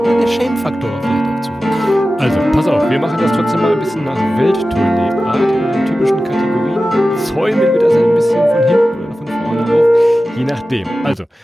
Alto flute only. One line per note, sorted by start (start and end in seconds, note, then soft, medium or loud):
0.00 0.41 A#3 medium
1.65 1.81 A4 medium
1.85 2.06 G4 medium
2.05 2.22 F4 medium
2.24 2.46 D4 medium
2.44 2.60 D#4 medium
2.61 2.84 D4 medium
2.82 3.00 F4 medium
3.03 3.95 A4 medium
4.39 4.56 G4 medium
4.57 5.18 F4 medium
5.17 5.35 A4 medium
5.37 5.59 G4 medium
5.57 5.75 F4 medium
5.98 6.14 G4 medium
6.16 6.77 F4 medium
6.75 6.93 A4 medium
6.95 7.17 G4 medium
7.15 7.33 F4 medium
7.55 7.71 C5 medium
7.72 8.35 A#4 medium
8.33 8.51 D5 medium
8.49 8.69 C5 loud
8.71 8.82 A#4 medium
9.49 9.66 A4 medium
9.66 10.21 A#4 medium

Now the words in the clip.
der, Shame-Faktor war vielleicht auch zu hoch. Also, pass auf, wir machen das trotzdem mal ein bisschen nach Welttournee-Art. In unseren typischen Kategorien zäumen wir das ein bisschen von hinten oder von vorne auf, je nachdem. Also,